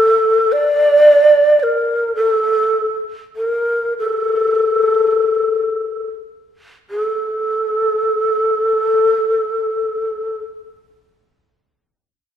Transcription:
0.00 0.54 A4 medium
0.52 1.59 D5 medium
1.59 2.15 A#4 medium
1.59 1.64 D5 medium
2.15 2.27 A#4 medium
2.27 2.96 A4 medium
3.36 3.93 A#4 medium
3.99 6.07 A4 medium
6.90 7.01 G#4 medium
7.01 10.39 A4 medium

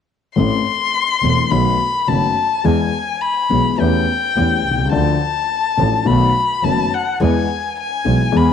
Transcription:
0.36 0.61 A1 medium
0.36 0.62 A1 soft
0.36 0.61 A2 soft
0.36 0.61 E3 soft
0.36 0.61 A3 soft
0.36 0.61 C4 soft
0.36 0.62 A4 soft
0.36 1.52 C6 medium
1.23 1.47 E1 soft
1.23 1.48 E2 soft
1.23 1.47 E3 soft
1.23 1.47 A3 soft
1.23 1.48 C4 soft
1.23 1.48 A4 soft
1.51 1.76 B1 soft
1.51 1.76 B1 medium
1.51 1.76 B2 soft
1.51 1.76 D#3 soft
1.51 1.76 A3 soft
1.51 1.76 B3 soft
1.51 1.76 F#4 soft
1.51 2.10 B5 medium
2.07 2.33 F#1 soft
2.07 2.32 F#2 soft
2.07 2.32 D#3 soft
2.07 2.33 A3 soft
2.07 2.33 B3 soft
2.07 2.33 F#4 soft
2.07 2.67 A5 medium
2.64 2.89 E2 medium
2.64 2.90 E2 medium
2.64 2.89 E3 medium
2.64 2.89 G#3 soft
2.64 2.89 B3 soft
2.64 2.89 G#4 soft
2.64 3.23 G#5 medium
3.21 3.81 B5 medium
3.50 3.75 B1 soft
3.50 3.75 B2 soft
3.50 3.75 E3 soft
3.50 3.75 G#3 soft
3.50 3.74 B3 soft
3.50 3.75 G#4 soft
3.78 4.03 E2 medium
3.78 4.04 E2 medium
3.78 4.03 E3 medium
3.78 4.03 A3 soft
3.78 4.03 C#4 soft
3.78 4.03 G4 soft
3.78 4.93 G5 medium
4.36 4.60 E2 soft
4.36 4.60 E3 soft
4.36 4.60 A3 soft
4.36 4.60 C#4 soft
4.36 4.61 G4 soft
4.65 4.93 C2 soft
4.71 4.78 B1 soft
4.78 4.86 C2 soft
4.86 4.93 C#2 soft
4.92 5.17 D2 medium
4.92 5.17 D2 soft
4.92 5.16 D3 medium
4.92 5.16 F3 soft
4.92 5.17 A3 soft
4.92 5.17 D4 soft
4.92 5.17 A4 soft
4.92 6.08 A5 medium
5.77 6.02 A1 soft
5.77 6.03 A1 soft
5.77 6.02 A2 soft
5.77 6.02 F3 soft
5.77 6.02 A3 soft
5.77 6.02 D4 soft
5.77 6.02 A4 soft
6.05 6.30 B1 medium
6.05 6.31 B1 medium
6.05 6.30 B2 medium
6.05 6.30 D#3 soft
6.05 6.30 A3 soft
6.05 6.30 B3 soft
6.05 6.30 F#4 medium
6.05 6.65 B5 medium
6.63 6.88 F#1 soft
6.63 6.87 F#2 soft
6.63 6.87 D#3 soft
6.63 6.87 A3 soft
6.63 6.87 B3 soft
6.63 6.88 F#4 soft
6.63 6.95 A5 medium
6.93 7.21 F#5 soft
7.20 7.45 E2 medium
7.20 7.45 E3 medium
7.20 7.45 G#3 soft
7.20 7.45 B3 soft
7.20 7.45 G#4 medium
7.20 7.75 G#5 medium
7.80 8.38 G#5 medium
8.04 8.30 B1 soft
8.04 8.30 B2 soft
8.04 8.29 E3 soft
8.04 8.30 G#3 soft
8.04 8.30 B3 soft
8.04 8.30 G#4 soft
8.32 8.53 E2 medium
8.32 8.53 E3 medium
8.32 8.53 G#3 soft
8.32 8.53 B3 soft
8.32 8.53 G#4 medium
8.37 8.53 B5 medium

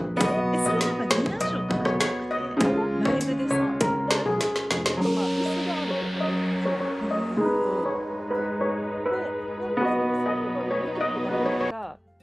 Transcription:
0.00 0.18 A#1 medium
0.00 0.15 G#3 medium
0.00 0.17 D#4 medium
0.00 0.19 B4 loud
0.17 0.61 B1 loud
0.17 1.66 B3 medium
0.17 1.68 F#4 medium
0.17 kick loud
0.17 closed hi-hat medium
0.25 1.70 D#5 medium
0.66 0.93 A#1 medium
0.66 0.76 D#5 medium
0.81 snare medium
0.81 closed hi-hat medium
1.11 1.24 A#1 medium
1.11 1.21 C#5 medium
1.11 cross-stick medium
1.11 snare loud
1.26 kick loud
1.41 1.81 B1 medium
1.41 1.51 D#5 medium
1.41 closed hi-hat medium
1.69 2.60 B3 medium
1.69 2.61 F#4 soft
1.69 2.62 D#5 medium
1.69 kick loud
1.85 1.99 B1 medium
1.85 1.96 C#5 medium
1.85 cross-stick loud
2.01 2.11 C#5 medium
2.01 cross-stick loud
2.01 snare loud
2.01 closed hi-hat medium
2.31 2.41 D#5 medium
2.57 3.01 C#2 loud
2.57 4.95 C#3 medium
2.57 4.97 G#3 medium
2.57 kick loud
2.57 closed hi-hat medium
2.64 4.99 F4 medium
3.05 3.32 D#2 medium
3.05 3.16 C#5 medium
3.05 kick medium
3.21 closed hi-hat medium
3.51 3.64 C#2 medium
3.51 3.61 C#5 medium
3.81 4.21 C#2 loud
3.81 3.91 A#4 medium
3.81 kick loud
3.81 closed hi-hat medium
4.11 cross-stick medium
4.11 snare loud
4.26 4.39 B1 medium
4.26 4.36 G#4 medium
4.41 snare medium
4.41 closed hi-hat medium
4.56 snare medium
4.71 4.98 F1 medium
4.71 snare medium
4.86 snare loud
4.97 7.38 F#2 medium
4.97 7.35 F#3 medium
4.97 7.38 F#3 medium
4.97 7.37 C#4 medium
4.97 7.38 C#4 medium
4.97 7.38 A#4 medium
4.97 downlifter medium
5.05 7.39 A#4 medium
5.46 5.56 D#5 medium
5.91 6.01 C#5 medium
6.21 6.31 D#5 medium
6.66 6.76 C#5 medium
6.80 6.91 C#5 medium
7.11 7.21 D#5 medium
7.37 9.78 G#2 medium
7.37 9.75 G#3 medium
7.37 9.78 G#3 medium
7.37 9.78 D#4 medium
7.37 9.77 D#4 medium
7.37 11.71 B4 medium
7.44 9.79 B4 medium
7.86 7.96 C#5 medium
8.31 8.41 B4 medium
8.61 8.71 C#5 medium
9.06 9.16 B4 medium
9.77 11.71 B2 medium
9.77 11.71 F#3 medium
9.77 11.26 B3 medium
9.77 11.71 D#4 medium
9.77 11.28 F#4 medium
9.77 riser medium
9.85 11.30 D#5 medium
10.26 10.36 D#5 medium
10.71 10.81 C#5 medium
11.01 11.11 D#5 medium
11.29 11.71 B3 soft
11.29 11.71 F#4 soft
11.29 11.71 D#5 medium
11.46 11.56 C#5 medium
11.61 11.71 C#5 medium

